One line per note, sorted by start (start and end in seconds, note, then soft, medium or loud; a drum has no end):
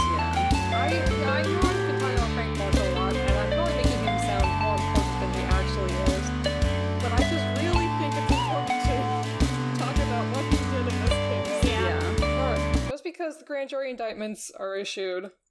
0.00 0.49 E2 medium
0.00 0.29 A2 medium
0.00 0.29 E3 medium
0.00 0.15 C6 medium
0.19 0.35 A5 medium
0.33 0.49 A2 medium
0.33 0.50 E3 medium
0.33 0.53 G5 medium
0.33 snare soft
0.33 ride medium
0.51 1.05 F#2 medium
0.51 0.85 A2 medium
0.51 0.85 F#3 medium
0.51 kick loud
0.51 snare loud
0.51 ride medium
0.55 0.71 A5 medium
0.72 0.89 F5 medium
0.88 1.05 A2 medium
0.88 1.05 F#3 medium
0.88 1.08 C5 medium
0.88 snare soft
0.88 ride medium
1.06 1.60 G2 medium
1.06 1.40 A2 medium
1.06 1.41 E3 medium
1.06 kick medium
1.06 snare soft
1.06 ride medium
1.11 1.27 A4 loud
1.28 1.44 C5 medium
1.44 1.60 A2 medium
1.44 1.60 E3 medium
1.44 1.63 G4 medium
1.44 snare soft
1.44 ride medium
1.62 2.16 A2 medium
1.62 1.96 A2 medium
1.62 1.96 F#3 medium
1.62 2.17 G4 loud
1.62 kick medium
1.62 snare loud
1.62 ride medium
2.00 2.16 A2 medium
2.00 2.16 F#3 medium
2.00 snare soft
2.00 ride medium
2.17 2.71 D2 medium
2.17 2.52 D3 medium
2.17 2.52 A3 medium
2.17 kick medium
2.17 snare soft
2.17 crash medium
2.55 2.71 D3 medium
2.55 2.72 A3 medium
2.55 snare soft
2.55 ride medium
2.73 3.27 C2 medium
2.73 3.07 D3 medium
2.73 3.08 B3 medium
2.73 kick medium
2.73 snare loud
2.73 ride medium
2.77 2.93 C5 medium
2.96 3.12 A4 medium
3.10 3.27 D3 medium
3.10 3.27 B3 medium
3.10 snare soft
3.10 ride medium
3.15 3.49 C5 medium
3.28 3.83 B1 medium
3.28 3.63 D3 medium
3.28 3.63 A3 medium
3.28 kick medium
3.28 snare soft
3.28 ride medium
3.52 4.03 D5 medium
3.66 3.83 D3 medium
3.66 3.83 A3 medium
3.66 snare soft
3.66 ride medium
3.84 4.38 A1 medium
3.84 4.18 D3 medium
3.84 4.19 B3 medium
3.84 kick medium
3.84 snare loud
3.84 ride medium
4.07 4.41 F5 medium
4.22 4.38 D3 medium
4.22 4.38 B3 medium
4.22 snare soft
4.22 ride medium
4.40 4.94 F#1 medium
4.40 4.74 D3 medium
4.40 4.74 A3 medium
4.40 kick medium
4.40 snare soft
4.40 ride medium
4.44 4.60 A5 medium
4.61 5.67 A5 medium
4.78 4.94 D3 medium
4.78 4.94 A3 medium
4.78 snare soft
4.78 ride medium
4.95 5.49 B1 medium
4.95 5.29 D3 medium
4.95 5.30 B3 medium
4.95 kick medium
4.95 snare loud
4.95 ride medium
5.32 5.49 D3 medium
5.32 5.49 B3 medium
5.32 snare soft
5.32 ride medium
5.50 6.05 C2 medium
5.50 5.85 D3 medium
5.50 5.85 A3 medium
5.50 kick medium
5.50 snare soft
5.50 ride medium
5.88 6.05 D3 medium
5.88 6.05 A3 medium
5.88 snare soft
5.88 ride medium
6.06 6.60 D2 medium
6.06 6.40 D3 medium
6.06 6.40 B3 loud
6.06 kick medium
6.06 snare loud
6.06 ride medium
6.44 6.60 D3 medium
6.44 6.60 B3 medium
6.44 7.17 D5 medium
6.44 snare soft
6.44 ride medium
6.62 7.16 F#2 medium
6.62 6.96 D3 medium
6.62 6.97 A3 medium
6.62 kick medium
6.62 snare soft
6.62 ride medium
7.00 7.16 D3 medium
7.00 7.16 A3 medium
7.00 snare soft
7.00 ride medium
7.17 7.72 G2 medium
7.17 7.51 D3 medium
7.17 7.52 B3 medium
7.17 kick medium
7.17 snare loud
7.17 ride medium
7.22 7.74 E5 medium
7.55 7.71 D3 medium
7.55 7.71 B3 medium
7.55 snare soft
7.55 ride medium
7.72 8.27 A2 medium
7.72 8.07 D3 medium
7.72 8.07 A3 medium
7.72 8.29 A5 loud
7.72 kick medium
7.72 snare soft
7.72 ride medium
8.11 8.27 D3 medium
8.11 8.27 A3 medium
8.11 snare soft
8.11 ride medium
8.28 8.64 B2 medium
8.28 8.62 D3 medium
8.28 8.63 B3 medium
8.28 kick medium
8.28 snare loud
8.28 ride medium
8.32 8.51 B5 medium
8.51 8.67 F#5 medium
8.66 8.82 D3 medium
8.66 8.83 B3 medium
8.66 muted fingered electric bass stroke soft
8.66 snare soft
8.66 ride medium
8.70 9.22 F#5 medium
8.84 9.38 A2 medium
8.84 9.18 D3 medium
8.84 9.18 A3 medium
8.84 kick medium
8.84 snare soft
8.84 ride medium
9.23 9.38 D3 medium
9.23 9.38 A3 medium
9.23 snare soft
9.23 ride soft
9.40 9.94 C3 medium
9.40 9.74 D3 medium
9.40 9.74 B3 medium
9.40 kick medium
9.40 snare loud
9.40 ride medium
9.78 9.94 D3 medium
9.78 9.94 B3 medium
9.78 snare soft
9.78 ride medium
9.96 10.50 A2 medium
9.96 10.30 D3 medium
9.96 10.30 A3 medium
9.96 kick medium
9.96 snare soft
9.96 ride medium
10.33 10.49 D3 medium
10.33 10.49 A3 medium
10.33 snare soft
10.33 ride medium
10.51 11.05 F#2 medium
10.51 10.85 D3 medium
10.51 10.85 B3 medium
10.51 kick medium
10.51 snare loud
10.51 ride medium
10.89 11.05 D3 medium
10.89 11.05 B3 medium
10.89 snare soft
10.89 ride medium
11.07 11.41 G2 medium
11.07 11.42 G2 medium
11.07 11.41 D3 medium
11.07 kick medium
11.07 snare soft
11.07 ride medium
11.11 11.63 D5 loud
11.44 11.61 G2 medium
11.44 11.61 D3 medium
11.44 muted fingered electric bass stroke soft
11.44 snare soft
11.44 ride medium
11.62 12.16 F2 medium
11.62 11.96 G2 medium
11.62 11.97 E3 medium
11.62 kick medium
11.62 snare loud
11.62 ride medium
11.67 12.19 A4 medium
12.00 12.16 G2 medium
12.00 12.16 E3 medium
12.00 snare soft
12.00 ride medium
12.18 12.72 D2 medium
12.18 12.52 G2 medium
12.18 12.53 D3 medium
12.18 kick medium
12.18 snare soft
12.18 ride medium
12.22 12.91 D5 medium
12.56 12.72 G2 medium
12.56 12.72 D3 medium
12.56 snare soft
12.56 ride medium
12.74 12.91 B1 medium
12.74 12.91 G2 medium
12.74 12.91 E3 medium
12.74 kick medium
12.74 snare loud
12.74 ride medium